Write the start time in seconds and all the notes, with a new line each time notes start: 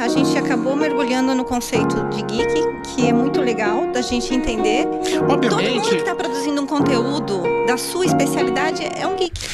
Already playing: D#3 F#3 A#3 C#4 D#4 F#4 A#4
0.06 D#4 F#4
0.15 D#3 F#3 A#3 C#4
0.20 F4
0.69 G#4
0.81 A#4
1.74 C#2 F3 G#3 A#3 C#4
1.79 F4
2.39 A#4
2.99 D#3 F#3 A#3 C#4
3.04 F5
3.34 F#4
3.66 F4
3.95 F#4
4.30 D#4
4.46 F4
4.58 D#4 F#4
4.78 F#4 A#4
5.12 D#4 F#4
5.21 D#3 F#3 A#3 C#4
5.25 F4
5.74 G#4
5.87 A#4
6.79 C#2 F3 G#3 A#3 C#4
6.84 F4
7.44 A#4
8.05 D#3 F#3 A#3 C#4
8.09 F5
8.40 F#4
8.71 F4
9.04 F#4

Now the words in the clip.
A gente acabou mergulhando no conceito de geek, que é muito legal da gente entender. Todo mundo Obviamente. que está produzindo um conteúdo da sua especialidade é um geek.